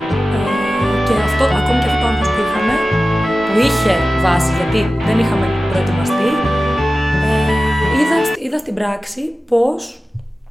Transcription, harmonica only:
0.47 0.86 C#5 medium
0.85 1.20 D5 medium
1.18 1.54 E5 loud
1.52 1.87 F#5 loud
1.87 2.20 F#5 loud
2.22 2.57 D5 medium
2.55 3.27 C#5 loud
3.26 4.67 E5 loud
6.10 6.42 D5 medium
6.45 6.82 D5 medium
6.80 7.52 A5 loud
7.50 8.20 B5 loud
8.19 8.36 A5 loud

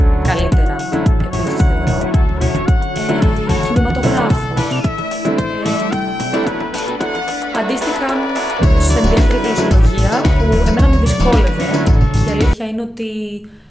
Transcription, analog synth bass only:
0.00 0.32 D2 medium
0.39 0.48 D1 medium
1.06 1.24 A1 medium
1.33 1.42 A1 medium
1.60 1.88 D2 medium
1.86 2.05 D1 loud
2.14 2.48 D2 medium
2.54 2.64 D1 medium
3.22 3.41 A1 medium
3.49 3.59 A1 loud
3.63 3.73 D2 soft
3.76 4.04 D2 medium
4.03 4.21 D1 loud
4.30 4.64 C2 medium
4.71 4.80 C3 medium
5.38 5.57 A1 loud
5.65 5.75 A2 loud
5.92 6.20 C2 medium
6.19 6.38 C3 loud
6.47 6.80 B1 loud
6.87 6.96 B2 medium
7.55 7.73 A1 medium
7.82 7.91 A2 loud
8.49 8.58 B2 loud
8.63 8.96 D2 medium
9.04 9.12 D1 medium
9.71 9.89 A1 loud
9.98 10.07 A1 loud
10.25 10.53 D2 medium
10.52 10.70 D1 loud
10.79 11.13 D2 loud
11.20 11.29 D1 medium
11.87 12.05 A1 medium
12.14 12.24 A1 loud
12.28 12.39 D2 soft
12.41 12.53 D2 loud

